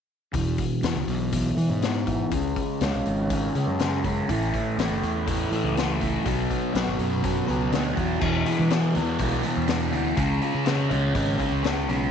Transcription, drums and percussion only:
0.34 kick, open hi-hat
0.58 kick, open hi-hat
0.83 snare, open hi-hat
1.08 open hi-hat
1.32 kick, open hi-hat
1.58 open hi-hat
1.82 snare, open hi-hat
2.07 kick, open hi-hat
2.31 kick, open hi-hat
2.56 kick, open hi-hat
2.81 snare, open hi-hat
3.05 open hi-hat
3.30 kick, open hi-hat
3.55 open hi-hat
3.79 snare, open hi-hat
4.04 kick, open hi-hat
4.29 kick, open hi-hat
4.54 kick, open hi-hat
4.79 snare, open hi-hat
5.03 open hi-hat
5.27 kick, open hi-hat
5.53 open hi-hat
5.77 snare, open hi-hat
6.01 kick, open hi-hat
6.26 kick, open hi-hat
6.50 kick, open hi-hat
6.75 snare, open hi-hat
6.99 open hi-hat
7.24 kick, open hi-hat
7.48 open hi-hat
7.72 snare, open hi-hat
7.97 kick, open hi-hat
8.21 kick, crash
8.46 open hi-hat
8.70 snare, open hi-hat
8.95 open hi-hat
9.19 kick, open hi-hat
9.43 open hi-hat
9.68 snare, open hi-hat
9.93 open hi-hat
10.17 kick, open hi-hat
10.42 open hi-hat
10.66 snare, open hi-hat
10.91 open hi-hat
11.15 kick, open hi-hat
11.40 kick, open hi-hat
11.64 snare, open hi-hat
11.89 open hi-hat

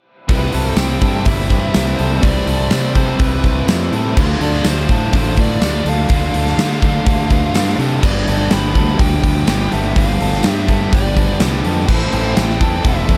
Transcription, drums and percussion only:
0.29 kick, open hi-hat
0.53 open hi-hat
0.76 snare, open hi-hat, tambourine
1.01 kick, open hi-hat
1.25 kick, open hi-hat
1.50 kick, open hi-hat
1.74 snare, open hi-hat, tambourine
1.99 open hi-hat
2.23 kick, open hi-hat
2.47 open hi-hat
2.71 snare, open hi-hat, tambourine
2.95 kick, open hi-hat
3.19 kick, open hi-hat
3.44 kick, open hi-hat
3.68 snare, open hi-hat, tambourine
3.93 open hi-hat
4.17 kick, crash
4.41 open hi-hat
4.53 snare
4.64 snare, open hi-hat, tambourine
4.89 kick, open hi-hat
5.13 kick, open hi-hat
5.37 kick, open hi-hat
5.62 snare, open hi-hat, tambourine
5.86 open hi-hat
6.09 kick, open hi-hat
6.34 open hi-hat
6.47 snare
6.59 snare, open hi-hat, tambourine
6.71 snare
6.82 kick, open hi-hat
7.06 kick, open hi-hat
7.30 kick, open hi-hat
7.54 snare, open hi-hat, tambourine
7.80 open hi-hat
8.03 kick, crash
8.27 open hi-hat
8.51 snare, open hi-hat, tambourine
8.75 kick, open hi-hat
8.99 kick, open hi-hat
9.24 kick, open hi-hat
9.47 snare, open hi-hat, tambourine
9.72 open hi-hat
9.96 kick, open hi-hat
10.21 open hi-hat
10.33 snare
10.43 snare, open hi-hat, tambourine
10.68 kick, open hi-hat
10.93 kick, open hi-hat
11.17 kick, open hi-hat
11.40 snare, open hi-hat, tambourine
11.64 open hi-hat
11.88 kick, crash
12.12 open hi-hat
12.37 snare, open hi-hat, tambourine
12.50 snare
12.61 kick, open hi-hat
12.84 kick, open hi-hat
13.09 kick, open hi-hat

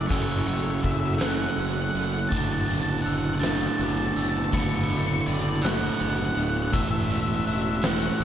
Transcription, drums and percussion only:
0.10 kick, closed hi-hat
0.48 closed hi-hat
0.84 kick, closed hi-hat
1.21 snare, closed hi-hat
1.59 closed hi-hat
1.95 closed hi-hat
2.32 kick, closed hi-hat
2.69 closed hi-hat
3.06 closed hi-hat
3.43 snare, closed hi-hat
3.79 closed hi-hat
4.17 closed hi-hat
4.53 kick, closed hi-hat
4.90 closed hi-hat
5.27 closed hi-hat
5.65 snare, closed hi-hat
6.00 closed hi-hat
6.37 closed hi-hat
6.73 kick, closed hi-hat
7.10 closed hi-hat
7.47 closed hi-hat
7.84 snare, closed hi-hat

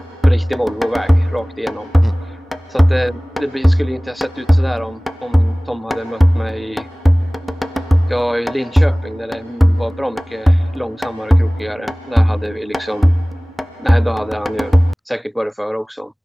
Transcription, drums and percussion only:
0.24 tombak dum
0.53 tombak tek
0.67 tombak ka
0.82 tombak tek
0.95 tombak ka
1.09 tombak dum
1.38 tombak ka
1.67 tombak tek
1.95 tombak dum
2.51 tombak tek
2.79 tombak dum
3.08 tombak ka
3.36 tombak tek
3.64 tombak dum
4.21 tombak tek
4.49 tombak dum
4.77 tombak ka
5.06 tombak tek
5.34 tombak dum
5.91 tombak tek
6.21 tombak dum
6.49 tombak ka
6.77 tombak tek
7.05 tombak dum
7.34 tombak tek
7.48 tombak ka
7.62 tombak tek
7.76 tombak ka
7.91 tombak dum
8.20 tombak ka
8.47 tombak tek
8.76 tombak dum
9.32 tombak tek
9.61 tombak dum
9.90 tombak ka
10.17 tombak tek
10.46 tombak dum
10.75 tombak ka
11.02 tombak tek
11.31 tombak dum
11.59 tombak ka
11.88 tombak tek
12.16 tombak dum
12.45 tombak ka
12.75 tombak tek
13.03 tombak dum
13.31 tombak ka
13.59 tombak tek
13.89 tombak dum
14.17 tombak tek
14.31 tombak ka
14.46 tombak tek
14.59 tombak ka
14.73 tombak dum

